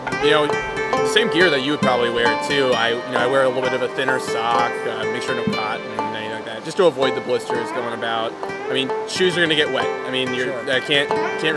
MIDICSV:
0, 0, Header, 1, 5, 480
1, 0, Start_track
1, 0, Tempo, 874636
1, 40, Time_signature, 4, 2, 24, 8
1, 1480, Tempo, 924499
1, 2920, Tempo, 1001669
1, 3880, Tempo, 949367
1, 4360, Tempo, 887574
1, 6056, End_track
2, 0, Start_track
2, 0, Title_t, "Koto"
2, 0, Program_c, 0, 107
2, 66, Note_on_c, 0, 69, 78
2, 289, Note_on_c, 0, 67, 75
2, 418, Note_off_c, 0, 69, 0
2, 420, Note_on_c, 0, 69, 68
2, 529, Note_off_c, 0, 69, 0
2, 531, Note_on_c, 0, 69, 69
2, 771, Note_on_c, 0, 74, 85
2, 1002, Note_on_c, 0, 72, 86
2, 1239, Note_off_c, 0, 74, 0
2, 1241, Note_on_c, 0, 74, 75
2, 1370, Note_off_c, 0, 74, 0
2, 1372, Note_on_c, 0, 74, 79
2, 1408, Note_off_c, 0, 67, 0
2, 1493, Note_on_c, 0, 75, 81
2, 1524, Note_off_c, 0, 74, 0
2, 1571, Note_off_c, 0, 69, 0
2, 1735, Note_on_c, 0, 63, 63
2, 1919, Note_off_c, 0, 72, 0
2, 1974, Note_on_c, 0, 67, 67
2, 2296, Note_off_c, 0, 75, 0
2, 2299, Note_on_c, 0, 69, 67
2, 2419, Note_off_c, 0, 69, 0
2, 2421, Note_on_c, 0, 69, 52
2, 2459, Note_off_c, 0, 67, 0
2, 2461, Note_on_c, 0, 67, 64
2, 2687, Note_off_c, 0, 69, 0
2, 2689, Note_on_c, 0, 69, 63
2, 2820, Note_on_c, 0, 72, 69
2, 2946, Note_on_c, 0, 74, 69
2, 2975, Note_off_c, 0, 63, 0
2, 3474, Note_off_c, 0, 67, 0
2, 3619, Note_off_c, 0, 69, 0
2, 3649, Note_off_c, 0, 72, 0
2, 3663, Note_on_c, 0, 69, 55
2, 3713, Note_off_c, 0, 74, 0
2, 3917, Note_on_c, 0, 63, 50
2, 4059, Note_off_c, 0, 63, 0
2, 4059, Note_on_c, 0, 67, 50
2, 4394, Note_off_c, 0, 69, 0
2, 4396, Note_off_c, 0, 67, 0
2, 4396, Note_on_c, 0, 67, 44
2, 4493, Note_off_c, 0, 67, 0
2, 4493, Note_on_c, 0, 69, 44
2, 4756, Note_on_c, 0, 67, 54
2, 4795, Note_off_c, 0, 67, 0
2, 4797, Note_on_c, 0, 67, 42
2, 4846, Note_off_c, 0, 67, 0
2, 4848, Note_on_c, 0, 67, 42
2, 4878, Note_off_c, 0, 67, 0
2, 4880, Note_on_c, 0, 67, 41
2, 4917, Note_off_c, 0, 67, 0
2, 4919, Note_on_c, 0, 67, 50
2, 4952, Note_off_c, 0, 67, 0
2, 4954, Note_on_c, 0, 67, 41
2, 4994, Note_off_c, 0, 67, 0
2, 4996, Note_on_c, 0, 67, 51
2, 5026, Note_off_c, 0, 67, 0
2, 5028, Note_on_c, 0, 67, 40
2, 5113, Note_off_c, 0, 69, 0
2, 5115, Note_on_c, 0, 69, 54
2, 5354, Note_off_c, 0, 67, 0
2, 5356, Note_on_c, 0, 67, 60
2, 5604, Note_off_c, 0, 67, 0
2, 5606, Note_on_c, 0, 67, 53
2, 5720, Note_off_c, 0, 69, 0
2, 5722, Note_on_c, 0, 69, 56
2, 5837, Note_off_c, 0, 67, 0
2, 5839, Note_on_c, 0, 67, 57
2, 6056, Note_off_c, 0, 67, 0
2, 6056, Note_off_c, 0, 69, 0
2, 6056, End_track
3, 0, Start_track
3, 0, Title_t, "Shamisen"
3, 0, Program_c, 1, 106
3, 271, Note_on_c, 1, 57, 64
3, 510, Note_on_c, 1, 60, 71
3, 515, Note_off_c, 1, 57, 0
3, 992, Note_off_c, 1, 60, 0
3, 1237, Note_on_c, 1, 62, 61
3, 1717, Note_off_c, 1, 62, 0
3, 1719, Note_on_c, 1, 60, 68
3, 1958, Note_off_c, 1, 60, 0
3, 2200, Note_on_c, 1, 57, 59
3, 2435, Note_off_c, 1, 57, 0
3, 2441, Note_on_c, 1, 60, 59
3, 2924, Note_off_c, 1, 60, 0
3, 3168, Note_on_c, 1, 62, 58
3, 3647, Note_off_c, 1, 62, 0
3, 3665, Note_on_c, 1, 60, 54
3, 3892, Note_on_c, 1, 57, 56
3, 3893, Note_off_c, 1, 60, 0
3, 4362, Note_off_c, 1, 57, 0
3, 4364, Note_on_c, 1, 55, 51
3, 4608, Note_off_c, 1, 55, 0
3, 4615, Note_on_c, 1, 57, 47
3, 5098, Note_off_c, 1, 57, 0
3, 5104, Note_on_c, 1, 60, 53
3, 5575, Note_off_c, 1, 60, 0
3, 5812, Note_on_c, 1, 57, 63
3, 6056, Note_off_c, 1, 57, 0
3, 6056, End_track
4, 0, Start_track
4, 0, Title_t, "Koto"
4, 0, Program_c, 2, 107
4, 0, Note_on_c, 2, 48, 52
4, 0, Note_on_c, 2, 55, 44
4, 0, Note_on_c, 2, 60, 39
4, 0, Note_on_c, 2, 62, 36
4, 0, Note_on_c, 2, 67, 38
4, 155, Note_off_c, 2, 55, 0
4, 275, Note_off_c, 2, 60, 0
4, 396, Note_off_c, 2, 62, 0
4, 512, Note_off_c, 2, 48, 0
4, 512, Note_off_c, 2, 67, 0
4, 5801, Note_on_c, 2, 55, 45
4, 6056, Note_off_c, 2, 55, 0
4, 6056, End_track
5, 0, Start_track
5, 0, Title_t, "Taiko and cinematic ensemble drums"
5, 39, Note_on_c, 9, 37, 56
5, 94, Note_off_c, 9, 37, 0
5, 999, Note_on_c, 9, 48, 55
5, 1054, Note_off_c, 9, 48, 0
5, 1961, Note_on_c, 9, 37, 46
5, 2013, Note_off_c, 9, 37, 0
5, 2920, Note_on_c, 9, 48, 46
5, 2968, Note_off_c, 9, 48, 0
5, 6056, End_track
0, 0, End_of_file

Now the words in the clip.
you know, the same gear that you would probably wear too. I, you know, I wear a little bit of a thinner sock, uh, make sure no cotton, anything like that, just to avoid the blisters going about. I mean, shoes are going to get wet. I mean, you sure. can't can't